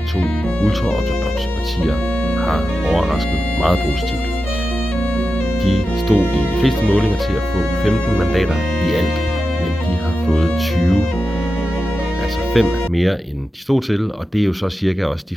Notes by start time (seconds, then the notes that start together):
Already playing: D#2 A#2 A#3 F4 D#5
0.00 F3
0.20 D#3 A#3 D#4
0.44 A#1 G#3 F4 A#4 C#5
0.67 F2
0.90 G#3 C5
1.12 F4
1.35 A#4 C#5
1.58 F4
1.80 A#3 C#5
2.01 F4
2.23 F2
2.47 G#3
2.68 F2 D#4
2.90 G#3
3.12 A#1 A#3 C#4 F5
3.35 F2
3.58 F#3
3.80 F4
4.02 C4 A#4
4.25 F4
4.45 A#3 C#5 D#5
4.71 F4
4.92 F2 C#5
5.16 F#3
5.40 F2 C5
5.64 F#3
5.85 A#1 G#3 F4 A#4 C#5
6.10 F2
6.33 G#3
6.55 F4
6.75 D#4 C#5
6.98 F4
7.18 C#4 C#5
7.41 F4
7.65 F2
7.85 G#3
8.05 F2 F4
8.30 G#3
8.48 D#2 D#4 C5
8.52 A#3 D#5
8.71 A#2
8.93 A#3
9.15 F4
9.37 C4 D#5
9.60 F4
9.80 A#3 A#4 D#5
10.04 F4
10.25 A#2 C#5
10.49 A#3
10.70 A#2 C5
10.92 A#3
11.10 A#1 G#3 C#4 A#4 C#5 F5
11.34 F2
11.56 G#3
11.77 F4
11.98 D#4 C#5
12.19 F4
12.41 F4 C#5
12.62 F4
12.84 F2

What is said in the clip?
to ultraortodoxe partier har overrasket meget positivt. De stod i de fleste målinger til at få 15 mandater i alt, men de har fået 20, altså fem mere end de stod til, og det er jo så cirka også de